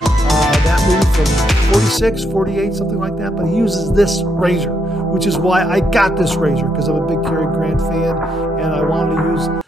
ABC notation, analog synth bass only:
X:1
M:4/4
L:1/8
Q:1/4=125
K:Em
V:1 name="Analog synth bass" clef=bass
A,,, A,,, A,,, A,,, A,,, A,,, E,, A,, | E,,,8 | E,,,8 | E,,,8 |
E,,,8 |]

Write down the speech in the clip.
Uh, that movie from 46, 48, something like that. But he uses this razor which is why I got this razor because I'm a big Cary Grant fan and I wanted to use